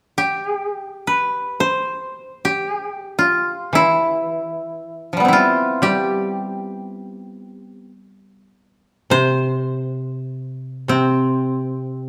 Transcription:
0.18 G4
1.07 B4
1.60 C5
2.45 G4
3.19 F4
3.73 E3 E4
5.13 F3 G3
5.20 B3
5.25 C4 E4
5.33 F4
5.82 G3 G4
9.10 C3 C5
10.88 C3 C4

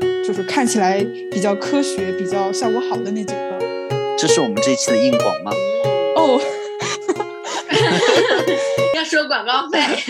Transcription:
Already playing: A#4
0.01 F#2 F#4
0.36 F#4
0.67 F#4
0.99 A#3
1.32 C#4
1.65 F#4
1.98 F#2 F#4
2.31 F#4
2.64 F#4
2.94 A#3
3.28 C#4
3.60 A#4
3.90 C#3 G#4
4.29 A#4
4.57 C#5
4.87 F3 C#5
5.13 D5
5.20 D#5
5.51 C#5
5.84 C#3 G#4
6.18 G#4
6.82 F3
7.16 F4
7.79 C#3 G#4
8.16 A#4
8.39 C5
8.47 C#5
8.77 F3 C#5

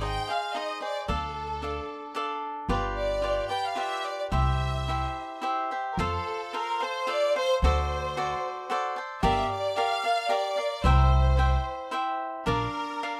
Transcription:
Already playing: G#1
0.01 D#4 G#4 C5 D#5 G5
0.28 G#4 C5 D#5 F5
0.54 D#4 G#4 C5 D#5
0.81 G#4 C5 D5 D#5
1.08 D2 D4 A4 D5 F5
1.62 D4 A4 D5 F5
2.15 D4 A4 D5 F5
2.69 G1 F4 G4 B4 D5
2.98 D5
3.22 F4 G4 B4 D5
3.49 G4 B4 D5 G5
3.66 F5
3.75 F4 G4 B4 D5 E5
4.07 D5
4.20 D5
4.32 C2 E4 G4 C5 E5
4.88 E4 G4 C5 E5
5.42 E4 G4 C5 E5
5.71 G4 C5 E5
5.92 A#4
5.97 F2 F4 A4 C5 F5
6.53 F4 A4 A#4 C5 F5
6.80 A4 C5 F5
7.07 F4 A4 C5 D5 F5
7.36 A4 C5 F5
7.62 D2 F#4 A4 C5 D5
8.17 F#4 A4 C5 D5
8.70 F#4 A4 C5 D5
8.96 A4 C5 D5
9.23 G1 G4 A#4 D5 E5 F5
9.54 D5
9.76 G4 A#4 D5 F5
10.04 A#4 D5 F5
10.29 G4 A#4 D5 F5
10.56 A#4 D5 F5
10.84 C2 E4 C5 E5 G5
10.88 A#4
10.98 C5
11.37 E4 C5 E5 G5
11.91 E4 C5 E5 G5
12.46 A#1 D4 A#4 D5 F5
13.03 D4 A#4 D5 F5

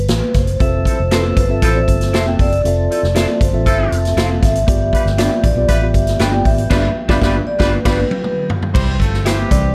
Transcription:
Already playing: B4
0.08 A1, snare, closed hi-hat
0.34 F#1 C5, kick, snare, closed hi-hat
0.47 closed hi-hat
0.60 F1 F3 C4 F4 A4 E5, kick, closed hi-hat
0.85 F3 E4 A4, kick, closed hi-hat
1.00 F1
1.11 C4 E4 F4 A4 B4 C5, snare, closed hi-hat
1.37 G1 B4, kick, closed hi-hat
1.49 C4 F4 A4 E5
1.62 A1 F3 E4 A4 C5, kick, closed hi-hat
1.75 C4 F4 A4 D5
1.83 E5
1.88 G1, kick, closed hi-hat
2.01 snare, closed hi-hat
2.13 F1 E4 A4 C5 E5, snare, closed hi-hat
2.26 C4 F4 A4 G5
2.39 F#1 D5, kick, open hi-hat
2.52 closed hi-hat
2.64 F1 C4 F4 A4 E5, closed hi-hat
2.91 F3 E4 A4, closed hi-hat
3.03 F1, snare
3.15 C4 E4 F4 A4 C5 E5, snare, closed hi-hat
3.41 G1 C5, kick, closed hi-hat
3.52 A1 C4 F4 A4 E5
3.66 G1 F3 E4 A4 E5, kick, closed hi-hat
3.78 C4 F4 A4 E5
3.92 F1, closed hi-hat
4.05 snare, closed hi-hat
4.17 F1 E4 A4 C5 F5, snare, closed hi-hat
4.29 C4 F4 A4 E5
4.43 G#1 E5, kick, snare, closed hi-hat
4.55 closed hi-hat
4.67 G1 G2 F3 B3 F4 G4 D5, kick, closed hi-hat
4.93 G3 F4 B4, kick, closed hi-hat
5.06 G1, snare
5.17 B3 D4 F4 G4 B4 D5, snare, closed hi-hat
5.44 A1 D5, kick, closed hi-hat
5.55 B1 B3 F4 G4 D5
5.68 A1 G3 F4 B4 E5, kick, closed hi-hat
5.82 B3 F4 G4 D5
5.94 G1, kick, closed hi-hat
6.07 snare, closed hi-hat
6.19 G1 D4 F4 B4 G5, snare, closed hi-hat
6.32 B3 F4 G4 D5
6.45 G#1 E5, kick, open hi-hat
6.58 closed hi-hat
6.70 G1 G2 G3 B3 D4 F4 G4 B4 D5, kick, snare, crash
7.08 G1 G3 B3 D4 F4 G4 B4 D5, kick, snare
7.21 G1 G3 B3 D4 F4 G4 B4 D5, kick, snare
7.47 D5
7.59 G1 G3 B3 D4 F4 G4 B4 D5, kick, snare
7.72 B4
7.85 G1 G3 B3 D4 F4 G4 B4 D5, kick, snare, crash
8.11 high tom
8.24 mid tom
8.50 floor tom
8.62 floor tom
8.74 C2 E3 G3 C4 E4 G4 C5, kick, crash
9.00 G1 A3 F4 A4, kick, closed hi-hat
9.13 snare
9.25 E3 C4 E4 G4 C5 E5, snare, closed hi-hat
9.51 C2 E3 G3 C4 D5, kick, closed hi-hat

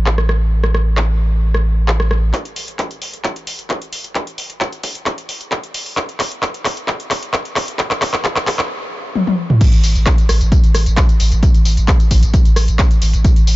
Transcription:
Already playing: A1
0.06 clap
0.18 cross-stick
0.29 cross-stick
0.64 cross-stick
0.74 cross-stick
0.97 clap
1.54 cross-stick
1.88 clap
2.00 cross-stick
2.11 cross-stick
2.33 kick, clap, closed hi-hat
2.45 closed hi-hat
2.56 open hi-hat
2.68 closed hi-hat
2.79 kick, clap, closed hi-hat
2.91 closed hi-hat
3.02 open hi-hat
3.13 closed hi-hat
3.24 kick, clap, closed hi-hat
3.36 closed hi-hat
3.47 open hi-hat
3.59 closed hi-hat
3.70 kick, clap, closed hi-hat
3.82 closed hi-hat
3.93 open hi-hat
4.04 closed hi-hat
4.15 kick, clap, closed hi-hat
4.27 closed hi-hat
4.38 open hi-hat
4.50 closed hi-hat
4.61 kick, clap, closed hi-hat
4.73 closed hi-hat
4.83 kick, open hi-hat
4.95 closed hi-hat
5.06 kick, clap, closed hi-hat
5.18 closed hi-hat
5.29 open hi-hat
5.41 closed hi-hat
5.52 kick, clap, closed hi-hat
5.63 closed hi-hat
5.74 open hi-hat
5.86 open hi-hat
5.97 kick, clap, closed hi-hat
6.09 closed hi-hat
6.20 clap, open hi-hat
6.32 closed hi-hat
6.43 kick, clap, closed hi-hat
6.54 closed hi-hat
6.65 clap, open hi-hat
6.77 closed hi-hat
6.88 kick, clap, closed hi-hat
7.00 closed hi-hat
7.11 clap, open hi-hat
7.23 closed hi-hat
7.33 kick, clap, closed hi-hat
7.45 closed hi-hat
7.56 clap, open hi-hat
7.68 closed hi-hat
7.79 kick, clap, closed hi-hat
7.91 clap, closed hi-hat
8.02 clap, open hi-hat
8.14 clap, closed hi-hat
8.24 kick, clap, closed hi-hat
8.36 clap, closed hi-hat
8.47 kick, clap, open hi-hat
8.59 clap, closed hi-hat
9.15 high tom
9.27 high tom
9.50 mid tom
9.61 kick, closed hi-hat, tambourine, crash
9.73 A1, closed hi-hat, tambourine
9.84 A1, open hi-hat, tambourine
9.95 A1, closed hi-hat, tambourine
10.06 kick, clap, closed hi-hat, tambourine
10.18 closed hi-hat, tambourine
10.29 A1, cross-stick, open hi-hat, tambourine
10.41 A1, closed hi-hat, tambourine
10.52 kick, closed hi-hat, tambourine
10.64 A1, closed hi-hat, tambourine
10.75 A1, cross-stick, open hi-hat, tambourine
10.86 A1, closed hi-hat, tambourine
10.97 kick, clap, closed hi-hat, tambourine
11.09 closed hi-hat, tambourine
11.20 A1, open hi-hat, tambourine
11.32 A1, closed hi-hat, tambourine
11.43 kick, closed hi-hat, tambourine
11.54 A1, closed hi-hat, tambourine
11.65 A1, open hi-hat, tambourine
11.77 A1, closed hi-hat, tambourine
11.88 kick, clap, closed hi-hat, tambourine
12.00 closed hi-hat, tambourine
12.11 A1, kick, open hi-hat, tambourine
12.23 A1, closed hi-hat, tambourine
12.34 kick, closed hi-hat, tambourine
12.45 A1, closed hi-hat, tambourine
12.56 A1, cross-stick, open hi-hat, tambourine
12.68 A1, closed hi-hat, tambourine
12.79 kick, clap, closed hi-hat, tambourine
12.91 closed hi-hat, tambourine
13.02 A1, open hi-hat, tambourine
13.13 A1, closed hi-hat, tambourine
13.24 kick, closed hi-hat, tambourine
13.36 A1, closed hi-hat, tambourine
13.47 A1, open hi-hat, tambourine

